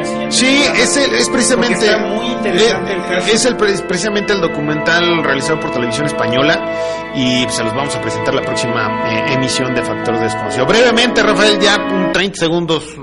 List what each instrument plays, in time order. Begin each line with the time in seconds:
Already playing: grand piano E5
0.01 cello section D2, double bass section D2, viola section C4 F4, synth texture F4 A4 C5, violin section D5
1.33 grand piano C4 C5
3.48 double bass section A1, cello section A2, viola section E4 B4, synth texture A4 E5 B5, violin section E5 B5
4.37 violin section C#6
5.23 violin section D6
5.69 grand piano B3 B4
6.97 double bass section A1, cello section A2, viola section B3 E4, synth texture A4 B4 E5, violin section E5
8.58 violin section C6
10.04 grand piano F#5
10.46 double bass section C#2, cello section C#3, viola section C#4 E4, synth texture E4 C#5 D#5, grand piano G#4, violin section D#5 C#6 G#6